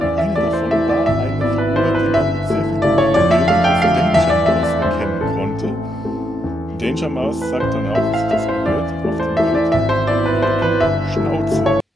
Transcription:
X:1
M:3/4
L:1/8
Q:1/4=171
K:Am
V:1 name="Grand piano"
d e d c e d | e2 d B c B | e4 d ^c | d e f g f2 |
e d e d c B | A6- | A4 z B | c2 e f e c |
d3 c e d | e c d B c B | e4 z ^c |]
V:2 name="Grand piano"
E,,2 [E,A,E]2 [E,A,E]2 | ^G,,,2 [B,E]2 [E,B,E]2 | G,,,2 [A,E]2 [^C,A,E]2 | F,,2 [A,D]2 [D,A,D]2 |
E,,2 [A,C]2 [E,,E,^G,D]2 | A,,,2 [A,C]2 [E,A,C]2 | E,,2 [E,A,C]2 [E,A,C]2 | A,,,2 [A,E]2 [E,A,E]2 |
E,,2 [E,A,E]2 [E,A,E]2 | ^G,,,2 [B,E]2 [E,B,E]2 | G,,,2 [A,E]2 [^C,A,E]2 |]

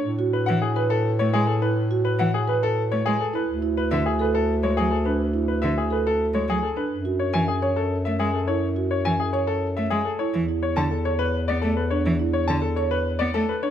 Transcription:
X:1
M:3/4
L:1/16
Q:1/4=105
K:F#m
V:1 name="Grand piano"
z2 B f G B A z c G A B | z2 B f G B A z c G A B | z2 B e G B A z c G A B | z2 B e G B A z c G A B |
z2 c g G c A z e G A c | z2 c g G c A z e G A c | z2 c a A c B z d A B c | z2 c a A c B z d A B c |]
V:2 name="Marimba"
z F z3 B z4 z E | z F z3 B z4 z E | z E z3 A z4 z D | z E z3 A z4 z D |
z F z3 c z4 z E | z F z3 c z4 z E | z E z3 c z4 z D | z E z3 c z4 z D |]
V:3 name="Cello" clef=bass
z3 E, z4 A, G, z2 | z3 E, z4 A, G, z2 | z3 D, z4 G, F, z2 | z3 D, z4 G, F, z2 |
z3 E, z4 A, G, z2 | z3 E, z4 A, G, z2 | E, z2 D, z4 B, A, z2 | E, z2 D, z4 B, A, z2 |]
V:4 name="Bass clarinet" clef=bass
A,,12- | A,,12 | D,,12- | D,,12 |
F,,12- | F,,12 | E,,12- | E,,12 |]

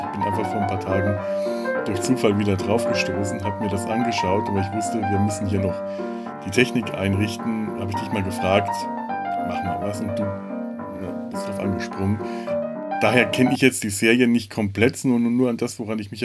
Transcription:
X:1
M:4/4
L:1/8
Q:"Swing" 1/4=212
K:Gm
V:1 name="Grand piano"
a b (3a ^f ^e f A c _e | d3 c B F z2 | z3 d c3 z | b a2 g f b2 a |
g f2 g2 e2 d- | d6- d z | z8 | b a2 g f b2 a |
g f2 g f e2 d- | d6- d z | z8 | d e2 g2 e2 ^f |]
V:2 name="Grand piano"
D,,2 [^F,CD^E] z A,,,2 [F,CDE] z | G,,2 [G,B,F] z [D,,D,]2 [G,B,F] z | D,,2 [G,B,F] z [D,,^F,]2 [F,CD^E] z | G,,2 [G,B,F] z D,,2 [G,B,F] z |
C,,2 [B,CE] z G,,,2 [B,CE] z | G,,2 [G,B,F] z D,,2 [G,B,F] z | [D,,D,]2 [G,B,F] z D,,2 [G,B,F] z | [C,,C,]2 [B,CE] z [G,,,G,,]2 [B,CE] z |
G,,,2 [B,CE] z G,,,2 [B,CE] z | [G,,,G,,]2 [B,CE] z G,,,2 [B,CE] z | [G,,G,]2 [G,B,F] z D,,2 [G,B,F] z | E,,2 [G,DE] z [B,,,D,]2 [G,DE] z |]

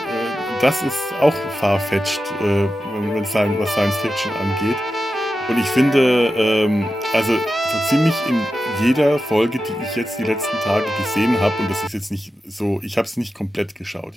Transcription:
X:1
M:4/4
L:1/16
Q:1/4=142
K:G
V:1 name="Trumpet"
G3 F4- F G3 E3 D2- | D12- D2 z2 | z2 d4 c2 A6 A2 | G2 F8 z6 |
z2 A4 e6 d2 c2 | B4 z12 | z2 d4 c2 A6 A2 |]
V:2 name="Clean electric guitar"
[DG]3 [FA] [GB]2 [GB]4 [GB]2 [DA]2 [EG]2 | [DG]3 [FA] [GB]2 [GB]4 [GB]2 [DA]2 [EG]2 | [EA]2 [EG]2 [EA]2 [EG]4 [FA]2 [EG]4 | [FA]2 [EG]2 [FA]2 [G,E]4 [FA]2 [DG]4 |
[EA]2 [EG]2 [EA]2 [EG]4 [FA]2 [EG]4 | [FA]2 [EG]2 [FA]2 [EG]4 [FA]2 [DG]4 | [EA]2 [EG]2 [EA]2 [EG]4 [FA]2 [EG]4 |]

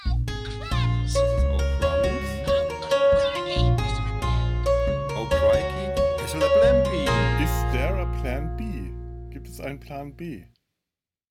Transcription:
X:1
M:4/4
L:1/8
Q:1/4=137
K:Bbm
V:1 name="Cuban tres"
z A2 F2 d2 B | D G2 d B D2 F- | F A2 F2 d2 B | D G2 d B D2 F |
[B,FA]8- | [B,FA]8 |]
V:2 name="Upright bass" clef=bass
B,,, A,,,2 B,,,3 D,,2 | E,, D,,2 E,,3 E,2 | B,,, A,,,2 B,,,3 D,,2 | E,, D,,2 E,,3 C,,2 |
B,,,8- | B,,,8 |]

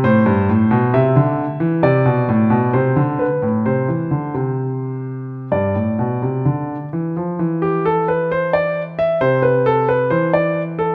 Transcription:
X:1
M:4/4
L:1/16
Q:1/4=66
K:Ddor
V:1 name="Grand piano"
c4 e4 d4 c2 B2 | c8 d6 z2 | z G A B c d2 e c B A B c d2 A |]
V:2 name="Grand piano" clef=bass
A,, G,, A,, B,, C, D,2 E, C, B,, A,, B,, C, D,2 A,, | C, E, D, C,4- C, G,, A,, B,, C, D,2 E, F, | E,8 C,4 E,4 |]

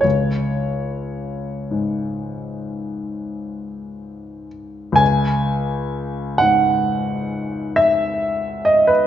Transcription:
X:1
M:9/8
L:1/16
Q:3/8=41
K:C#m
V:1 name="Grand piano"
c16 z2 | g6 f6 e4 d B |]
V:2 name="Grand piano" clef=bass
C,,6 G,,12 | C,,6 G,,12 |]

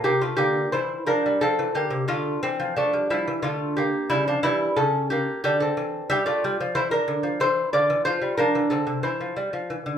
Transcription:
X:1
M:3/4
L:1/16
Q:1/4=90
K:Dm
V:1 name="Lute"
[B,G] [A,F] [B,G]2 [Ec]2 [DB]2 [CA]2 [B,G]2 | [A,F]2 [E,C]2 [F,D]2 [G,E]2 [A,F]2 [B,G]2 | [G,E] [F,D] [G,E]2 [^CA]2 [^A,G]2 [DG] [=C=A]3 | [K:F] [Ge] [Fd]3 [Ec] [DB]3 [Ec]2 [Fd]2 |
[Fc]2 [DB]2 [CA]2 [Ec]2 z4 |]
V:2 name="Lute" clef=bass
C,2 D,2 E,2 F, G, F, E, D, C, | D,2 z F, A, G, F, E, D,4 | ^C,2 E,2 C,4 D,2 E,2 | [K:F] G, A, G, F, E,2 D, F, E,2 D, E, |
F, G, F, E, D, C, E, F, G, F, E, D, |]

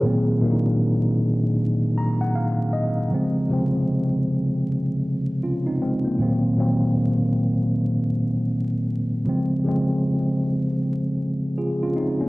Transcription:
X:1
M:4/4
L:1/16
Q:"Swing 16ths" 1/4=78
K:Bbm
V:1 name="Tine electric piano"
[FA] z8 z b g f2 e2 | z12 [DF] [CE] [A,C] B,- | B, z12 z3 | z12 [FA] [DF] [CE] [B,D] |]
V:2 name="Tine electric piano" clef=bass
[B,,E,G,B,C]2 [B,,E,G,B,=DE]6 z8 | [D,F,A,C]2 [C,D,F,A,C]6 z8 | [B,,E,G,B,C]2 [B,,E,G,B,C]6 z8 | [D,F,A,C]2 [D,F,A,C]6 z8 |]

